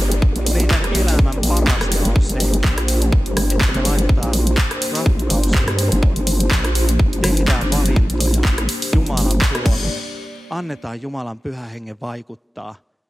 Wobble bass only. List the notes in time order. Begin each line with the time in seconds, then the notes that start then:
Already playing: G1
0.22 G1
0.36 A#1
0.71 F1
0.95 A#1
1.19 G1
1.43 A#1
1.67 F1
2.05 G1
2.16 G1
2.29 G1
2.64 A#1
3.12 G1
3.37 G1
3.61 G1
3.74 G1
4.09 G1
4.23 A#1
5.06 A#1
5.30 G1
5.54 G2
5.92 G1
6.03 G1
6.16 G1
6.51 A#1
6.99 G1
7.24 G1
7.48 G1
7.61 G1
7.96 G1
8.10 A#1
8.45 A1
8.93 G1
9.66 G1